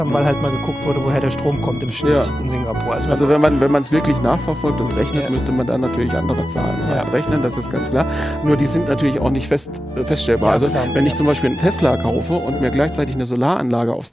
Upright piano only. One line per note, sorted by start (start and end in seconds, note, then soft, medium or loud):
0.04 0.10 G#1 medium
0.04 0.77 C#3 medium
0.08 0.78 A1 medium
0.08 0.78 A2 medium
0.08 0.77 E3 soft
0.08 0.78 A3 medium
0.08 0.79 E4 medium
0.80 1.50 E1 medium
0.80 1.50 E2 medium
0.80 1.49 C#3 soft
0.80 1.50 E3 soft
0.80 1.51 A3 medium
0.80 1.51 E4 medium
1.53 1.74 A1 medium
1.53 1.74 A2 medium
1.53 1.74 C#3 medium
1.53 1.74 E3 medium
1.53 1.74 A3 soft
1.53 1.74 E4 medium
1.99 2.70 D2 medium
1.99 2.70 D3 medium
1.99 2.70 F#3 soft
1.99 2.70 A3 soft
2.03 2.71 F#4 medium
2.73 2.94 A1 medium
2.73 2.94 A2 medium
2.73 2.94 D3 soft
2.73 2.94 F#3 soft
2.73 2.94 A3 soft
2.73 2.94 F#4 medium
2.97 3.18 C#2 medium
2.97 3.18 C#3 medium
2.97 3.18 G3 medium
2.97 3.18 A3 medium
2.97 3.18 E4 medium
3.45 3.66 C#2 medium
3.45 3.66 C#3 medium
3.45 3.65 G3 medium
3.45 3.66 A3 medium
3.45 3.66 E4 medium
3.90 4.61 B1 medium
3.90 4.61 B2 medium
3.90 4.60 D3 medium
3.90 4.61 G#3 soft
3.90 4.61 B3 medium
3.90 4.62 E4 medium
4.63 4.84 B1 medium
4.63 4.84 B2 medium
4.63 4.84 D3 medium
4.63 4.84 G#3 soft
4.63 4.84 B3 soft
4.63 4.84 E4 medium
4.87 5.08 C#2 medium
4.87 5.08 C#3 medium
4.87 5.08 G3 medium
4.87 5.08 A3 medium
4.87 5.08 E4 medium
5.36 5.56 C#2 medium
5.36 5.56 C#3 medium
5.36 5.56 G3 medium
5.36 5.56 A3 medium
5.36 5.56 E4 medium
5.66 5.72 C#2 soft
5.71 5.78 D2 soft
5.78 5.84 D#2 medium
5.82 6.52 E2 medium
5.82 6.52 E3 medium
5.82 6.51 G#3 medium
5.82 6.52 B3 soft
5.82 6.53 G#4 medium
6.55 6.75 B1 medium
6.55 6.75 B2 medium
6.55 6.75 E3 medium
6.55 6.75 G#3 medium
6.55 6.75 B3 medium
6.55 6.76 G#4 medium
6.78 6.99 A1 medium
6.78 6.99 A2 medium
6.78 6.99 D3 medium
6.78 6.99 F#3 medium
6.78 6.99 A3 medium
6.78 6.99 F#4 medium
7.26 7.47 A1 medium
7.26 7.47 A2 medium
7.26 7.47 C#3 medium
7.26 7.47 G3 medium
7.26 7.47 A3 medium
7.26 7.47 E4 medium
7.57 7.63 B1 soft
7.63 7.69 C2 soft
7.69 7.75 C#2 medium
7.73 8.43 D2 medium
7.73 8.43 D3 medium
7.73 8.43 F#3 medium
7.73 8.43 A3 medium
7.73 8.42 C#4 medium
7.77 8.44 D4 medium
8.45 9.16 A1 medium
8.45 9.16 A2 medium
8.45 9.15 D3 medium
8.45 9.15 F#3 soft
8.45 9.16 A3 soft
8.49 9.17 D4 medium
9.18 9.39 D2 medium
9.18 9.39 C#3 medium
9.18 9.39 D3 medium
9.18 9.39 F#3 medium
9.18 9.39 A3 medium
9.18 9.39 D4 medium
9.65 10.58 D2 medium
9.65 9.67 D3 soft
9.65 10.58 D3 medium
9.65 10.58 F3 soft
9.65 10.58 A3 soft
9.65 10.59 F4 medium
10.60 11.53 E2 medium
10.60 11.52 D3 medium
10.60 11.53 E3 medium
10.60 11.52 G#3 soft
10.60 11.53 B3 soft
10.65 11.54 E4 medium
11.56 12.48 E2 medium
11.56 12.48 E3 medium
11.56 12.47 A3 soft
11.56 12.48 C#4 soft
11.60 12.49 G4 medium
12.50 13.22 D2 medium
12.50 13.22 D3 medium
12.50 13.22 F3 medium
12.50 13.22 C4 medium
12.50 13.22 D4 soft
12.55 13.22 A4 medium